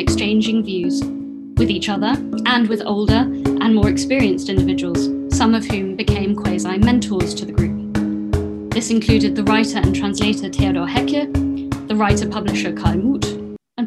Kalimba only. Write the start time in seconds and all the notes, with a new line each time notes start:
0.08 A3 E4
0.45 A3
0.84 C#4
1.59 E4
1.95 A3 C#4
2.33 A3
2.71 G#4
3.08 C#4
3.45 C#4 G#4
3.83 C#4
4.20 C#4
4.57 C#4
4.95 C#4 G#4
5.33 C#4
6.08 G#3 G#4
6.45 G#3 D#4
6.84 G#3
7.20 G#4
7.58 G#3
7.96 G#3 D#4
8.33 G#4
9.09 C#4
9.46 C#4 G#4
9.83 C#4
10.22 C#4
10.60 C#4
10.96 C#4 G#4
11.34 C#4
12.10 G#3 G#4
12.48 G#3 D#4
12.85 G#3
13.23 G#4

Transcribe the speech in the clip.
exchanging views with each other and with older and more experienced individuals, some of whom became quasi mentors to the group. This included the writer and translator Theodor Haecker, the writer publisher Karl Muth, and